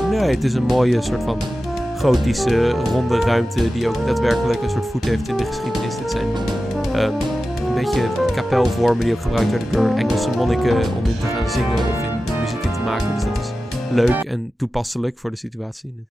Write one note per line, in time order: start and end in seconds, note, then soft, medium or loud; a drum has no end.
0.00 0.31 C2 medium
0.00 0.12 G4 loud
0.19 0.31 D3 medium
0.19 0.31 G3 medium
0.19 0.31 C4 medium
0.19 0.31 F4 medium
0.19 ride soft
0.32 0.67 D2 medium
0.32 kick soft
0.32 ride medium
0.55 0.67 D3 medium
0.55 0.67 G3 medium
0.55 0.67 C4 medium
0.55 0.67 G4 medium
0.69 1.04 A#1 medium
0.69 kick soft
0.69 snare medium
0.69 hi-hat pedal medium
0.69 ride medium
0.92 1.09 D4 medium
0.92 ride medium
1.05 1.40 F1 medium
1.05 1.25 F3 medium
1.05 1.25 A#3 medium
1.05 1.26 D#4 medium
1.05 1.64 D#4 medium
1.05 1.26 G4 medium
1.05 kick soft
1.05 ride medium
1.40 1.76 C2 loud
1.40 kick soft
1.40 snare medium
1.40 hi-hat pedal medium
1.40 ride medium
1.64 1.97 F4 medium
1.64 ride soft
1.77 2.12 A#1 medium
1.77 kick soft
1.77 ride medium
2.00 2.47 C4 medium
2.00 2.47 F4 medium
2.00 2.47 A#4 medium
2.00 2.47 D5 medium
2.00 ride medium
2.13 2.27 D2 loud
2.13 kick soft
2.13 snare medium
2.13 hi-hat pedal medium
2.13 ride medium
2.26 2.37 A#1 medium
2.37 2.49 G#1 medium
2.37 2.54 G4 loud
2.37 ride soft
2.49 2.84 D#2 medium
2.49 3.09 A4 medium
2.49 kick soft
2.49 ride medium
2.72 2.84 C4 medium
2.72 2.85 F4 medium
2.72 2.85 A#4 medium
2.72 2.85 D5 medium
2.85 3.21 F2 medium
2.85 kick soft
2.85 snare medium
2.85 hi-hat pedal medium
2.85 ride medium
3.10 3.43 A#4 loud
3.22 3.57 G2 loud
3.22 3.42 C4 medium
3.22 3.43 F4 medium
3.22 3.43 A#4 medium
3.22 3.43 F5 medium
3.22 kick soft
3.22 ride medium
3.58 3.93 D#2 loud
3.58 kick soft
3.58 snare medium
3.58 hi-hat pedal medium
3.58 ride medium
3.81 4.00 A4 loud
3.81 ride medium
3.94 4.29 D2 medium
3.94 4.15 C4 medium
3.94 4.15 F4 medium
3.94 4.15 A#4 medium
3.94 4.58 A#4 loud
3.94 4.15 D5 medium
3.94 kick soft
3.94 ride medium
4.31 4.52 C2 loud
4.31 4.51 C4 medium
4.31 4.51 F4 medium
4.31 4.51 A#4 medium
4.31 4.52 F5 medium
4.31 kick soft
4.31 snare medium
4.31 hi-hat pedal medium
4.31 ride medium
4.53 4.91 G#4 medium
4.53 ride medium
4.66 4.88 G2 medium
4.66 kick soft
4.89 muted upright bass stroke soft
5.03 5.24 D2 loud
5.03 kick soft
5.03 snare medium
5.03 hi-hat pedal medium
5.03 ride medium
5.25 5.46 G4 loud
5.25 muted upright bass stroke soft
5.25 ride soft
5.39 5.60 C2 medium
5.39 5.63 C3 soft
5.39 5.64 G3 medium
5.39 5.64 A#3 soft
5.39 5.64 D#4 medium
5.39 kick soft
5.39 ride medium
5.44 6.01 A4 loud
5.51 snare soft
5.61 muted upright bass stroke soft
5.61 snare soft
5.75 6.10 A#1 medium
5.75 5.99 C3 medium
5.75 6.00 G3 medium
5.75 6.00 A#3 medium
5.75 6.00 D#4 medium
5.75 kick soft
5.75 snare medium
5.75 hi-hat pedal medium
5.75 ride medium
5.98 6.33 A#4 medium
5.98 ride soft
6.11 6.46 A1 medium
6.11 6.36 C3 soft
6.11 6.36 G3 soft
6.11 6.37 A#3 medium
6.11 6.37 D#4 medium
6.11 kick soft
6.11 ride medium
6.34 6.81 G3 medium
6.34 6.81 C4 medium
6.34 6.81 F4 medium
6.34 6.81 A#4 medium
6.34 snare medium
6.47 6.83 G1 loud
6.47 6.72 C3 medium
6.47 6.72 G3 medium
6.47 6.72 A#3 medium
6.47 6.73 D#4 medium
6.47 kick soft
6.47 snare medium
6.47 hi-hat pedal medium
6.47 ride medium
6.71 6.88 D4 loud
6.71 ride medium
6.83 7.05 A1 loud
6.83 7.08 A2 medium
6.83 7.08 G3 medium
6.83 7.09 C4 medium
6.83 7.11 C4 medium
6.83 7.09 D#4 medium
6.83 kick soft
6.83 ride medium
7.06 7.25 D4 loud
7.06 muted upright bass stroke soft
7.19 7.55 C2 loud
7.19 7.44 A2 medium
7.19 7.44 G3 medium
7.19 7.45 C4 medium
7.19 7.45 D#4 medium
7.19 kick soft
7.19 snare medium
7.19 hi-hat pedal medium
7.19 ride medium
7.24 7.45 D#4 medium
7.43 7.62 F4 medium
7.43 ride medium
7.56 7.91 D2 medium
7.56 7.80 D3 medium
7.56 7.81 A#3 medium
7.56 7.81 C4 medium
7.56 7.82 F#4 medium
7.56 kick soft
7.56 ride medium
7.61 7.81 F#4 loud
7.83 7.99 G#4 loud
7.93 8.28 F#2 loud
7.93 8.17 D3 medium
7.93 8.17 A#3 medium
7.93 8.17 C4 medium
7.93 8.18 F#4 medium
7.93 kick soft
7.93 snare medium
7.93 hi-hat pedal medium
7.93 ride medium
7.97 8.17 A4 loud
8.15 8.27 C4 medium
8.15 8.27 F4 medium
8.15 8.28 A#4 medium
8.15 8.34 C5 loud
8.15 8.28 D5 medium
8.15 ride medium
8.28 8.64 G2 loud
8.28 8.53 G3 soft
8.28 8.53 D4 medium
8.28 8.54 F4 medium
8.28 8.54 A#4 medium
8.28 kick soft
8.28 ride medium
8.32 8.52 A#4 loud
8.52 8.60 G4 loud
8.64 8.86 F2 loud
8.64 8.89 G3 medium
8.64 8.89 D4 medium
8.64 8.89 F4 medium
8.64 8.90 A#4 medium
8.64 kick soft
8.64 snare medium
8.64 hi-hat pedal medium
8.64 ride medium
8.87 muted upright bass stroke soft
8.87 ride medium
9.01 9.36 E2 loud
9.01 9.25 E3 medium
9.01 9.25 D4 medium
9.01 9.26 F4 medium
9.01 9.26 G#4 medium
9.01 kick soft
9.01 ride medium
9.24 9.71 B3 medium
9.24 9.71 D4 medium
9.24 9.71 F4 medium
9.24 9.71 G#4 medium
9.36 9.49 G#2 loud
9.36 9.61 E3 medium
9.36 9.62 D4 medium
9.36 9.62 F4 medium
9.36 9.62 G#4 medium
9.36 kick soft
9.36 snare medium
9.36 hi-hat pedal medium
9.36 ride medium
9.49 9.61 E2 medium
9.61 9.73 D2 medium
9.61 ride medium
9.72 9.97 A2 medium
9.72 10.09 A2 loud
9.72 9.98 G3 medium
9.72 9.98 C4 medium
9.72 10.00 C4 loud
9.72 9.99 D#4 medium
9.72 kick soft
9.72 ride medium
9.99 10.15 D4 loud
10.09 10.45 G2 medium
10.09 10.34 A2 medium
10.09 10.34 G3 medium
10.09 10.31 G3 medium
10.09 10.34 C4 medium
10.09 10.30 C4 medium
10.09 10.34 D#4 medium
10.09 10.34 D#4 loud
10.09 10.31 F4 medium
10.09 10.31 A4 loud
10.09 kick soft
10.09 snare medium
10.09 hi-hat pedal medium
10.09 ride medium
10.33 10.49 F4 loud
10.33 ride medium
10.45 10.81 D2 medium
10.45 10.70 D3 medium
10.45 10.71 A#3 medium
10.45 10.71 C4 medium
10.45 10.70 F#4 loud
10.45 10.71 F#4 medium
10.45 high tom medium
10.59 mid tom medium
10.69 10.81 A#3 medium
10.69 10.81 C4 medium
10.69 10.79 C4 loud
10.69 10.81 F#4 medium
10.69 10.81 C5 loud
10.69 floor tom loud
10.82 11.17 F#2 loud
10.82 11.06 D3 medium
10.82 11.06 A#3 medium
10.82 11.07 C4 medium
10.82 11.07 F#4 medium
10.82 snare medium
10.82 hi-hat pedal medium
11.05 kick medium
11.05 crash medium
11.18 11.54 A#1 medium
11.18 11.42 A#2 soft
11.18 11.43 A3 medium
11.18 11.41 A3 medium
11.18 11.43 D4 soft
11.18 11.41 D4 loud
11.18 11.41 D4 medium
11.18 11.40 F4 medium
11.18 11.43 F4 medium
11.18 11.41 F5 medium
11.18 kick soft
11.18 snare soft
11.22 11.42 A4 medium
11.22 11.42 A#4 medium
11.42 11.54 D3 medium
11.42 11.55 F3 loud
11.42 11.54 A3 medium
11.42 11.56 F4 medium
11.42 11.56 A#4 medium
11.42 11.56 D5 medium
11.42 11.56 A5 loud
11.42 kick medium
11.54 11.90 C2 loud
11.54 11.78 A#2 medium
11.54 11.79 A3 medium
11.54 11.79 D4 medium
11.54 11.79 F4 medium
11.54 11.78 G4 loud
11.54 kick soft
11.54 hi-hat pedal medium
11.54 ride medium
11.59 11.79 D#4 medium
11.59 11.79 A4 medium
11.59 11.79 C5 loud
11.59 11.80 G5 loud
11.77 12.24 F3 loud
11.77 12.24 A#3 medium
11.77 12.14 A#3 medium
11.77 12.24 D4 loud
11.77 12.14 D4 medium
11.77 12.15 D4 medium
11.77 12.24 F4 loud
11.77 12.14 F4 medium
11.77 12.15 A4 medium
11.77 12.15 A#4 medium
11.77 12.15 F5 loud
11.77 snare medium
11.77 ride medium
11.91 12.26 D2 medium
11.91 12.15 A#2 medium
11.91 12.16 A3 medium
11.91 12.16 D4 medium
11.91 12.17 F4 medium
12.27 12.48 D#2 loud
12.27 12.52 A#2 medium
12.27 12.52 A3 medium
12.27 12.49 C4 medium
12.27 12.52 D4 medium
12.27 12.48 D#4 medium
12.27 12.49 F4 medium
12.27 12.53 F4 medium
12.27 12.49 A4 medium
12.27 12.49 D#5 medium
12.27 kick soft
12.27 hi-hat pedal medium
12.27 ride medium
12.49 12.63 F3 medium
12.49 12.64 A3 medium
12.49 12.65 A#3 medium
12.49 12.63 D4 medium
12.49 12.65 F4 medium
12.49 12.65 A4 medium
12.49 12.65 D5 medium
12.49 muted upright bass stroke soft
12.49 ride medium
12.63 12.85 F2 loud
12.63 12.87 F3 medium
12.63 13.22 G#3 medium
12.63 12.88 G#3 medium
12.63 13.22 C4 medium
12.63 12.88 D#4 medium
12.63 13.24 D#4 medium
12.63 13.22 F4 medium
12.63 12.89 G4 medium
12.63 13.24 G#4 medium
12.63 13.23 C5 medium
12.63 13.24 F5 medium
12.63 kick soft
12.63 ride medium
12.86 muted upright bass stroke soft
12.99 13.35 G#2 loud
12.99 13.23 F3 medium
12.99 13.24 G#3 medium
12.99 13.24 D#4 medium
12.99 13.24 G4 medium
12.99 kick soft
12.99 hi-hat pedal medium
12.99 ride medium
13.21 13.69 D3 loud
13.21 13.69 A#3 loud
13.21 13.69 C4 loud
13.21 13.69 G#4 loud
13.21 kick medium
13.21 ride medium
13.35 13.60 A#2 medium
13.35 13.71 A#2 medium
13.35 13.60 G#3 medium
13.35 13.61 C4 medium
13.35 13.61 D4 medium
13.35 kick soft
13.35 ride medium
13.71 13.96 A#2 medium
13.71 14.07 C3 loud
13.71 13.97 G#3 medium
13.71 13.97 C4 medium
13.71 13.97 D4 medium
13.71 kick soft
13.71 hi-hat pedal medium
13.71 ride medium
14.07 14.23 D#3 medium
14.07 14.23 D#3 loud
14.07 14.23 G3 medium
14.07 14.23 A#3 loud
14.07 14.23 A#3 medium
14.07 14.23 D4 loud
14.07 14.23 D4 medium
14.07 14.23 D#4 medium
14.07 14.23 G4 medium
14.07 14.23 A#4 medium
14.07 14.23 D5 medium
14.07 14.23 G5 loud
14.07 kick soft
14.07 ride medium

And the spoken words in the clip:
Nee, het is een mooie soort van gotische ronde ruimte die ook daadwerkelijk een soort voet heeft in de geschiedenis. Dit zijn ehm, een beetje kapelvormen die ook gebruikt werden door Engelse monniken om in te gaan zingen of in een muziek in te maken. Dus dat is leuk en toepasselijk voor de situatie.